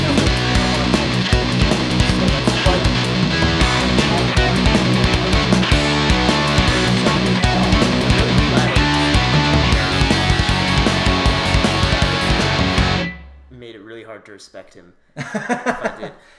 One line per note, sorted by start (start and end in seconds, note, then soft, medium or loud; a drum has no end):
0.08 0.17 F#1 medium
0.08 0.17 F#2 medium
0.08 0.16 C#3 medium
0.18 0.26 F#1 medium
0.18 0.28 F#2 medium
0.18 0.26 C#3 medium
0.18 snare loud
0.18 ride loud
0.26 0.53 B1 loud
0.26 0.54 B2 medium
0.26 0.54 F#3 loud
0.26 0.54 B3 loud
0.26 kick loud
0.37 ride medium
0.55 0.73 B1 loud
0.55 0.73 B2 loud
0.55 0.74 F#3 medium
0.55 0.74 B3 loud
0.55 kick loud
0.55 crash loud
0.74 0.84 B1 loud
0.74 0.83 B2 medium
0.74 0.84 F#3 medium
0.74 ride medium
0.84 0.94 B1 medium
0.84 0.92 B2 medium
0.84 0.93 F#3 medium
0.93 1.03 D2 loud
0.93 1.02 D3 loud
0.93 1.03 A3 loud
0.93 snare loud
0.93 ride loud
1.03 1.13 B1 medium
1.03 1.10 B2 medium
1.03 1.12 F#3 medium
1.12 1.22 B1 medium
1.12 1.20 B2 medium
1.12 1.22 F#3 medium
1.12 ride medium
1.21 muted distorted electric guitar stroke medium
1.21 muted picked electric bass stroke soft
1.29 1.41 B2 loud
1.29 1.40 B3 loud
1.29 1.40 F#4 loud
1.29 kick loud
1.29 ride loud
1.41 1.51 B1 loud
1.41 1.47 B2 medium
1.41 1.48 F#3 medium
1.48 1.60 B1 medium
1.48 1.59 B2 medium
1.48 1.60 F#3 medium
1.48 ride medium
1.59 1.70 D2 medium
1.59 1.69 D3 loud
1.59 1.70 A3 loud
1.59 kick medium
1.69 1.79 B1 medium
1.69 1.78 B2 medium
1.69 1.80 F#3 medium
1.69 snare loud
1.69 ride loud
1.79 1.89 B1 medium
1.79 1.89 B2 medium
1.79 1.89 F#3 medium
1.90 1.99 B1 medium
1.90 1.99 B2 medium
1.90 2.00 F#3 medium
1.90 ride medium
2.00 2.08 B1 medium
2.00 2.08 B2 medium
2.00 2.09 F#3 loud
2.00 kick loud
2.09 2.18 B1 medium
2.09 2.19 B2 medium
2.09 2.19 F#3 medium
2.09 kick loud
2.09 ride loud
2.18 2.27 B1 medium
2.18 2.29 B2 medium
2.18 2.29 F#3 medium
2.28 2.37 D2 loud
2.28 2.37 D3 medium
2.28 2.38 A3 loud
2.28 kick loud
2.28 ride medium
2.37 2.55 B1 medium
2.37 2.53 B2 medium
2.37 2.53 F#3 medium
2.47 snare loud
2.47 ride loud
2.66 2.75 F2 loud
2.66 2.75 F3 medium
2.66 2.76 C4 loud
2.66 kick loud
2.66 ride medium
2.75 2.84 B1 medium
2.75 2.84 B2 medium
2.75 2.85 F#3 medium
2.84 2.94 B1 medium
2.84 2.94 B2 medium
2.84 2.94 F#3 medium
2.84 kick medium
2.84 ride loud
2.95 3.04 B1 loud
2.95 3.02 B2 medium
2.95 3.02 F#3 loud
3.03 3.13 B1 medium
3.03 3.13 B2 medium
3.03 3.13 F#3 medium
3.03 ride medium
3.15 3.23 B1 medium
3.15 3.22 B2 medium
3.15 3.22 F#3 medium
3.23 3.33 B1 medium
3.23 3.30 B2 medium
3.23 3.30 F#3 medium
3.23 high tom medium
3.30 3.60 E2 medium
3.30 3.60 E3 medium
3.30 3.60 B3 loud
3.30 3.61 E4 loud
3.42 floor tom medium
3.61 3.79 B1 loud
3.61 3.79 B2 medium
3.61 3.80 F#3 medium
3.61 3.80 B3 loud
3.61 kick loud
3.61 crash loud
3.79 3.88 B1 medium
3.79 3.87 B2 medium
3.79 3.88 F#3 medium
3.79 ride medium
3.89 3.98 B1 medium
3.89 3.97 B2 medium
3.89 3.98 F#3 medium
3.98 4.08 D2 loud
3.98 4.08 D3 medium
3.98 4.08 A3 loud
3.98 snare loud
3.98 ride loud
4.08 4.17 B1 medium
4.08 4.17 B2 medium
4.08 4.18 F#3 medium
4.18 4.27 B1 medium
4.18 4.27 B2 medium
4.18 4.28 F#3 medium
4.18 ride medium
4.28 muted distorted electric guitar stroke medium
4.28 muted picked electric bass stroke soft
4.37 4.46 B2 loud
4.37 4.46 B3 medium
4.37 4.47 F#4 loud
4.37 kick loud
4.37 ride loud
4.46 4.56 B1 medium
4.46 4.56 B2 medium
4.46 4.56 F#3 medium
4.56 4.65 B1 medium
4.56 4.66 B2 medium
4.56 4.66 F#3 medium
4.56 ride medium
4.66 4.75 D2 medium
4.66 4.75 D3 loud
4.66 4.75 A3 loud
4.66 kick loud
4.75 4.84 B1 medium
4.75 4.84 B2 medium
4.75 4.84 F#3 medium
4.75 snare loud
4.75 ride loud
4.85 4.94 B1 medium
4.85 4.95 B2 medium
4.85 4.95 F#3 medium
4.93 5.04 B1 medium
4.93 5.04 B2 medium
4.93 5.04 F#3 medium
4.93 ride medium
5.04 5.13 B1 medium
5.04 5.14 B2 medium
5.04 5.14 F#3 medium
5.04 kick loud
5.13 5.23 B1 loud
5.13 5.24 B2 medium
5.13 5.24 F#3 medium
5.13 kick loud
5.13 ride loud
5.24 5.33 B1 medium
5.24 5.35 B2 medium
5.24 5.35 F#3 medium
5.33 5.42 D2 loud
5.33 5.43 D3 medium
5.33 5.43 A3 medium
5.33 kick loud
5.33 ride medium
5.44 5.61 B1 medium
5.44 5.58 B2 medium
5.44 5.59 F#3 medium
5.53 snare loud
5.53 ride loud
5.72 6.07 D2 loud
5.72 6.09 D3 medium
5.72 6.09 A3 loud
5.72 6.10 D4 loud
5.72 kick loud
5.72 crash loud
6.10 6.27 B1 loud
6.10 6.28 B2 medium
6.10 6.28 F#3 loud
6.10 6.29 B3 loud
6.10 kick loud
6.10 ride medium
6.28 6.55 D2 loud
6.28 6.56 D3 medium
6.28 6.57 A3 loud
6.28 6.57 D4 loud
6.28 snare loud
6.28 ride loud
6.47 ride medium
6.57 6.66 B1 medium
6.57 6.66 B2 medium
6.57 6.66 F#3 loud
6.57 kick loud
6.68 6.85 B1 loud
6.68 6.85 B2 loud
6.68 6.85 F#3 loud
6.68 6.86 B3 loud
6.68 kick loud
6.68 crash loud
6.86 6.95 B1 loud
6.86 6.95 B2 medium
6.86 6.96 F#3 medium
6.86 ride medium
6.96 7.04 B1 medium
6.96 7.05 B2 medium
6.96 7.06 F#3 medium
7.06 7.14 D2 loud
7.06 7.14 D3 medium
7.06 7.15 A3 loud
7.06 snare loud
7.06 ride loud
7.15 7.23 B1 medium
7.15 7.25 B2 medium
7.15 7.25 F#3 medium
7.25 7.33 B1 medium
7.25 7.34 B2 medium
7.25 7.35 F#3 medium
7.25 ride medium
7.34 muted picked electric bass stroke soft
7.34 muted distorted electric guitar stroke medium
7.43 7.52 B2 loud
7.43 7.52 B3 loud
7.43 7.52 F#4 loud
7.43 kick loud
7.43 ride loud
7.53 7.62 B1 medium
7.53 7.62 B2 medium
7.53 7.62 F#3 medium
7.63 7.71 B1 medium
7.63 7.71 B2 medium
7.63 7.72 F#3 medium
7.63 ride medium
7.72 7.81 D2 medium
7.72 7.80 D3 loud
7.72 7.81 A3 loud
7.72 kick medium
7.81 7.90 B1 medium
7.81 7.90 B2 medium
7.81 7.91 F#3 medium
7.81 snare loud
7.81 ride loud
7.91 8.00 B1 medium
7.91 8.00 B2 medium
7.91 8.00 F#3 medium
8.01 8.10 B1 medium
8.01 8.09 B2 medium
8.01 8.10 F#3 medium
8.01 ride medium
8.10 8.19 B1 loud
8.10 8.18 B2 loud
8.10 8.18 F#3 loud
8.10 kick loud
8.18 8.28 B1 medium
8.18 8.27 B2 medium
8.18 8.28 F#3 medium
8.18 kick loud
8.18 ride loud
8.29 8.39 B1 medium
8.29 8.38 B2 medium
8.29 8.38 F#3 medium
8.38 8.47 D2 loud
8.38 8.47 D3 loud
8.38 8.48 A3 loud
8.38 kick loud
8.38 ride medium
8.48 8.65 B1 medium
8.48 8.63 B2 medium
8.48 8.64 F#3 medium
8.57 snare loud
8.57 ride loud
8.76 9.12 D2 loud
8.76 9.14 D3 medium
8.76 9.14 A3 loud
8.76 9.15 D4 loud
8.76 kick loud
8.76 ride medium
8.94 ride loud
9.14 9.32 B1 loud
9.14 9.33 B2 loud
9.14 9.33 F#3 medium
9.14 9.34 B3 medium
9.14 kick loud
9.14 ride medium
9.33 9.60 D2 medium
9.33 9.61 D3 medium
9.33 9.62 A3 loud
9.33 9.62 D4 loud
9.33 high tom medium
9.54 floor tom loud
9.62 9.71 B1 loud
9.62 9.72 B2 medium
9.62 9.72 F#3 medium
9.72 9.84 F#1 medium
9.72 11.25 F#2 medium
9.72 kick loud
9.72 open hi-hat medium
9.91 10.03 F#1 medium
9.91 10.49 F#3 medium
9.91 open hi-hat medium
10.01 kick medium
10.11 10.34 F#1 medium
10.11 10.51 F#3 medium
10.11 11.63 C#4 medium
10.11 snare loud
10.11 open hi-hat medium
10.30 11.85 A3 medium
10.30 11.07 C#4 medium
10.30 kick medium
10.30 open hi-hat medium
10.39 kick medium
10.49 10.61 F#1 medium
10.49 10.86 F#3 medium
10.49 kick medium
10.49 open hi-hat medium
10.68 10.80 F#1 medium
10.68 11.04 C#3 medium
10.68 open hi-hat medium
10.78 kick medium
10.86 10.99 F#1 medium
10.86 11.44 F#3 medium
10.86 11.82 A3 medium
10.86 snare loud
10.86 open hi-hat medium
11.06 11.18 F#2 medium
11.06 12.01 C#3 medium
11.06 11.82 C#4 medium
11.06 kick medium
11.06 open hi-hat soft
11.26 11.37 F#1 loud
11.26 12.21 F#2 medium
11.26 kick loud
11.26 open hi-hat medium
11.45 11.57 F#1 loud
11.45 12.01 F#3 medium
11.45 open hi-hat medium
11.54 kick medium
11.62 11.89 F#1 medium
11.62 12.02 F#3 medium
11.62 12.59 C#4 medium
11.62 snare loud
11.62 open hi-hat medium
11.83 12.79 A3 medium
11.83 12.59 C#4 medium
11.83 kick medium
11.83 open hi-hat medium
11.92 kick medium
12.02 12.14 F#1 medium
12.02 12.39 F#3 medium
12.02 kick loud
12.02 open hi-hat medium
12.20 12.34 F#1 medium
12.20 12.58 C#3 medium
12.20 open hi-hat medium
12.30 kick medium
12.39 12.53 F#1 medium
12.39 12.78 F#3 medium
12.39 12.78 A3 medium
12.39 snare medium
12.59 12.72 F#2 medium
12.59 12.78 C#3 medium
12.59 12.79 C#4 medium
12.59 floor tom medium
12.78 12.96 F#1 medium
12.78 12.93 F#2 medium
12.78 12.94 C#3 medium
12.78 12.94 F#3 loud
12.78 kick loud
12.78 floor tom loud
12.78 crash medium